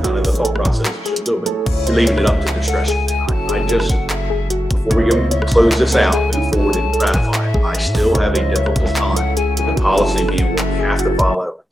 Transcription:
0.03 808-style bass A1, grand piano A3 E4 C#5, synth pluck F#4, closed hi-hat
0.25 808-style bass A1, synth pluck G#4, kick, closed hi-hat, open hi-hat
0.35 closed hi-hat
0.44 synth pluck A4, closed hi-hat
0.56 cross-stick
0.65 808-style bass A2, kick, closed hi-hat
0.85 clap, closed hi-hat
1.06 synth pluck G#4, closed hi-hat
1.16 closed hi-hat
1.26 closed hi-hat
1.46 grand piano A3 E4 G#4 C#5, synth pluck A4, closed hi-hat
1.65 808-style bass C#2, grand piano C#3 C#4 E4, synth pluck C#5, kick, closed hi-hat, crash
1.87 synth pluck C5, pan flute D#5, closed hi-hat
2.07 synth pluck C#5, pan flute E5, closed hi-hat
2.18 cross-stick
2.27 808-style bass C#2, kick, closed hi-hat
2.48 clap, closed hi-hat
2.68 synth pluck A4, pan flute F#5, closed hi-hat
2.88 synth pluck G#4, pan flute G#5, closed hi-hat
3.08 pan flute G#5, closed hi-hat
3.27 808-style bass F#1, grand piano F#3 C#4 E4 A4, synth pluck F#4, pan flute A5, kick, closed hi-hat
3.49 synth pluck G#4, closed hi-hat
3.69 synth pluck A4, closed hi-hat
3.80 cross-stick
3.89 808-style bass F#1, pan flute F#5, kick, closed hi-hat
4.10 pan flute E5, clap, closed hi-hat
4.30 synth pluck G#4
4.50 synth pluck F#4, closed hi-hat
4.71 808-style bass F#1, kick, closed hi-hat
4.89 808-style bass C#2, grand piano C#3 C#4 E4, synth pluck C#5, kick, closed hi-hat
5.11 synth pluck C5, pan flute D#5, closed hi-hat
5.31 synth pluck C#5, pan flute E5, closed hi-hat
5.42 cross-stick
5.52 808-style bass C#2, kick, closed hi-hat
5.72 clap, closed hi-hat
5.92 synth pluck A4, pan flute F#5, closed hi-hat
6.12 synth pluck G#4, pan flute G#5, closed hi-hat
6.32 grand piano C#3 C#4 D#4 E4, pan flute G#5, closed hi-hat
6.52 808-style bass A1, grand piano A3 E4 C#5, synth pluck F#4, pan flute A5, kick, closed hi-hat
6.73 synth pluck G#4, closed hi-hat
6.84 808-style bass C2
6.93 synth pluck A4, closed hi-hat
7.00 cross-stick, closed hi-hat
7.07 closed hi-hat
7.14 808-style bass A2, pan flute G#5, kick, closed hi-hat
7.34 pan flute E5, clap, closed hi-hat
7.54 808-style bass A1, synth pluck G#4, kick
7.75 closed hi-hat
7.85 808-style bass A2
7.94 808-style bass E2, grand piano A3 E4 G#4 C#5, synth pluck A4, kick, open hi-hat
8.14 808-style bass C#2, grand piano C#3 C#4 E4, ambient pad C#3 C#4 E4, synth pluck C#5, kick, closed hi-hat
8.35 synth pluck C5, pan flute D#5, closed hi-hat
8.56 synth pluck C#5, pan flute E5, closed hi-hat
8.66 cross-stick
8.76 808-style bass C#2, kick, closed hi-hat
8.96 clap, closed hi-hat
9.16 synth pluck A4, pan flute F#5, closed hi-hat
9.37 synth pluck G#4, pan flute G#5, closed hi-hat
9.57 pan flute G#5, closed hi-hat
9.76 808-style bass F#1, grand piano F#3 C#4 E4 A4, ambient pad F#3 E4 A4, synth pluck F#4, pan flute A5, kick, closed hi-hat
9.98 synth pluck G#4, closed hi-hat
10.18 synth pluck A4, closed hi-hat
10.29 cross-stick
10.38 808-style bass F#1, pan flute F#5, kick, closed hi-hat
10.58 pan flute E5, clap, closed hi-hat
10.79 synth pluck G#4
10.99 synth pluck F#4, closed hi-hat
11.19 808-style bass F#1, kick, closed hi-hat

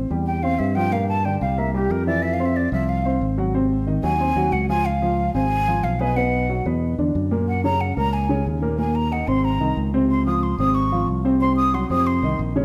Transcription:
0.10 fingered electric bass E2, grand piano G3 G4 G5
0.26 flute G5
0.43 grand piano C4 C5 C6, flute F5
0.59 fingered electric bass G2, flute E5
0.75 grand piano F3 F4 F5, flute G5
0.92 grand piano A#2 A#3 A#4, flute F5
1.08 flute A5
1.25 grand piano D3 D4 D5, flute G5
1.41 fingered electric bass C2, grand piano G3 G4 G5, flute F5
1.58 grand piano A#3 A#4 A#5, flute E5
1.74 grand piano G3 G4 G5, flute G4
1.90 fingered electric bass F2, flute A#4
2.07 grand piano E3 E4 E5, flute D5
2.22 flute E5
2.33 flute F5
2.40 grand piano C4 C5 C6
2.45 flute E5
2.56 flute D5
2.72 fingered electric bass C2, grand piano F3 F4 F5, flute E5
2.89 flute F5
3.05 grand piano C4 C5 C6
3.21 fingered electric bass G#1
3.38 grand piano F#3 F#4 F#5
3.54 grand piano C3 C4 C5
3.87 grand piano D#3 D#4 D#5
4.03 fingered electric bass D#2, grand piano F#3 F#4 F#5, flute G#5
4.20 grand piano C4 C5 C6
4.36 fingered electric bass D#2, grand piano F#3 F#4 F#5
4.52 fingered electric bass C#2, flute F#5
4.69 grand piano F3 F4 F5, flute G#5
4.85 flute F5
5.02 grand piano F3 F4 F5
5.34 fingered electric bass G#1, grand piano C3 C4 C5, flute G#5
5.68 grand piano F3 F4 F5
5.83 fingered electric bass B1, flute F5
6.00 grand piano B2 B3 B4, flute G#5
6.16 grand piano B2 B3 B4, flute F#5
6.49 grand piano F#3 F#4 F#5
6.66 fingered electric bass E2, grand piano B2 B3 B4
6.98 fingered electric bass E2, grand piano D3 D4 D5
7.15 fingered electric bass F#2
7.31 grand piano A#2 A#3 A#4
7.48 flute F#5
7.64 grand piano C#3 C#4 C#5, flute A#5
7.81 flute F#5
7.97 fingered electric bass C#2, grand piano A#2 A#3 A#4, flute A#5
8.13 flute G#5
8.29 grand piano C#3 C#4 C#5
8.46 fingered electric bass D#2
8.62 grand piano A#2 A#3 A#4
8.78 grand piano A#2 A#3 A#4, flute G#5
8.95 flute A#5
9.11 grand piano D#3 D#4 D#5, flute F#5
9.28 fingered electric bass G#1, grand piano C3 C4 C5, flute C6
9.44 flute A#5
9.60 fingered electric bass C2, grand piano D#3 D#4 D#5
9.77 fingered electric bass C#2
9.94 grand piano C3 C4 C5
10.11 flute C6
10.26 grand piano F3 F4 F5, flute D#6
10.43 flute C6
10.58 fingered electric bass G#1, grand piano C3 C4 C5, flute D#6
10.74 flute C#6
10.92 grand piano F3 F4 F5
11.08 fingered electric bass C2
11.25 grand piano C3 C4 C5
11.41 grand piano C3 C4 C5, flute C6
11.56 flute D#6
11.74 grand piano F#3 F#4 F#5, flute C6
11.90 fingered electric bass F2, grand piano C3 C4 C5, flute D#6
12.07 flute C6
12.22 fingered electric bass C2, grand piano D#3 D#4 D#5
12.39 fingered electric bass A#1
12.56 grand piano C#3 C#4 C#5

